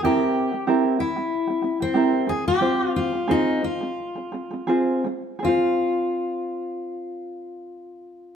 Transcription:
X:1
M:4/4
L:1/16
Q:"Swing 16ths" 1/4=86
K:Fm
V:1 name="Steel-string acoustic guitar"
G4 z2 =E4- E C3 A G- | G2 F2 E2 F8 z2 | F16 |]
V:2 name="Ukulele"
[C=EGB]3 [CG] [CEGB]2 [CG] [CG]2 [CG] [CG] [CG] [CEGB]2 [CA]2 | [CFc]3 [CA] [CFAc]2 [CA] [CA]2 [CA] [CA] [CA] [CFAc]2 [CA]2 | [CFAc]16 |]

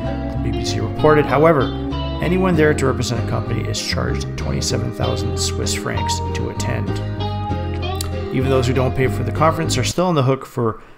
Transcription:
X:1
M:4/4
L:1/16
Q:1/4=97
K:Fm
V:1 name="Clean electric guitar"
=E3 F3 A2 c2 G2 E2 F2- | F12 z4 | G6 B8 A2- | A2 G4 F2 F4 z4 |]
V:2 name="Reed electric piano"
[B,D=eg]16 | [A,CEG]16 | z16 | z16 |]
V:3 name="Steel-string acoustic guitar"
[C,=E,B,D]2 [E,B,D]2 [C,B,D]2 [E,B,D]2 [C,E,B,D]2 [E,B,D]2 [C,E,B,D]2 [B,D]2 | [F,A,EG]2 [A,EG]2 [F,A,EG]2 [A,EG]2 [F,A,EG]2 [A,EG]2 [F,A,EG]2 [A,EG]2 | [F,A,EG]2 [A,EG]2 [F,A,EG]2 [A,EG]2 [F,A,EG]2 [A,EG]2 [F,A,EG]2 [A,E]2 | [F,A,E]2 [A,EG]2 [F,A,EG]2 [A,EG]2 [F,A,EG]2 [A,EG]2 [F,A,EG]2 [G,CE]2 |]
V:4 name="Picked electric bass" clef=bass
C,,2 C,,2 G,,,2 B,,,4 C,,2 D,,2 C,,2 | F,,,4 G,,,2 A,,,2 z F,, D,, C,, E,,2 G,,, z | F,,,4- F,,, z F,,,4 G,,,2 A,,,2 G,,,2 | F,,,4- F,,, z F,,,4 G,,,4 A,,,2 |]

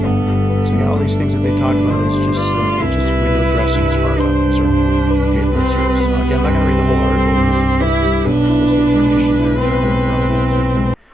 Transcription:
X:1
M:6/8
L:1/16
Q:3/8=44
K:C
V:1 name="Viola"
A6 B2 c2 d2 | B6 c2 c2 B2- | B6 A2 G2 G2 | B12 |]
V:2 name="Cello"
B,4 D6 F2 | E6 D6 | C2 B,2 C6 E2 | D6 C6 |]
V:3 name="Felt piano"
[G,,A,] G B A, D, G B A, D, G B A, | C,, G B G, G,, G B G, G,, G B G, | C,, G B G, G,, G B G, G,, G B G, | B,,, E B ^G, B,, E B G,2 E B G, |]
V:4 name="Double bass" clef=bass
G,,,12 | C,,12- | C,,12 | B,,,12 |]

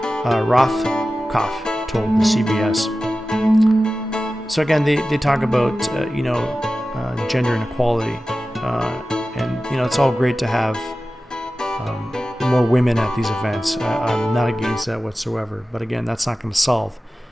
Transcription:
X:1
M:6/8
L:1/16
Q:3/8=73
K:A
V:1 name="Cavaquinho"
[D=GBd]2 z2 [DGBd]2 [DGBd]2 z2 [DGBd]2 | [EAce]2 z2 [EAce]2 [EAce]2 z2 [EAce]2 | [EAce]2 z2 [EAce]2 [EAce]2 z2 [EAce]2 | [EAce]2 z2 [EAce]2 [EAce]2 z2 [EAce]2 |
[EAce]2 z2 [EAce]2 [EAce]2 z2 [EAce]2 | [EAce]2 z2 [EAce]2 [EAce]2 z2 [EAce]2 | [EGBe]2 z2 [EGBe]2 [EGBe]2 z2 [EGBe]2 | [D=GBd]2 z2 [DGBd]2 [DGBd]2 z2 [DGBd]2 |
[D=GBd]2 z2 [DGBd]2 [DGBd]2 z2 [DGBd]2 |]
V:2 name="Oud"
A2 =G2 E2 D4- D/2 z3/2 | z2 A,2 G,2 E2 C2 E2 | A,8- A,2 z2 | z2 A,2 G,2 E4 D2 |
C4 B,2 C6 | C2 F4 E2 E3- E/2 C/2 | B,8- B,2 z2 | z2 C2 B,2 =G4 F2 |
z2 E2 D2 A4 =G2 |]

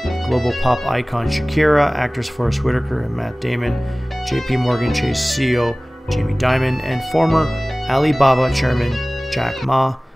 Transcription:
X:1
M:12/8
L:1/16
Q:3/8=50
K:Amix
V:1 name="Lead electric guitar"
f e c2 z16 f =c f e | f e d2 z4 a2 f2 e2 f2 e2 B2 c4 |]
V:2 name="Tonewheel organ"
[CFGB]24 | [C=FG=c]2 [=CE^FB]8- [CEFB]2 [^CFGB]12 |]
V:3 name="Clean electric guitar"
[A,,G,CF]2 z4 [A,,G,CF]2 z8 z2 [A,,G,CF]2 z4 | [D,=CFB]2 z4 [D,CFB]2 z4 [A,,G,^CF]2 z4 [A,,G,CF]2 z4 |]
V:4 name="Fingered electric bass" clef=bass
E,,6 D,,6 C,,6 B,,,6 | D,,6 G,,,6 A,,,6 C,,6 |]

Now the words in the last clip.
global pop icon Shakira, actors Forest Whitaker and Matt Damon, JP Morgan Chase CEO Jamie Dimon, and former Alibaba chairman Jack Ma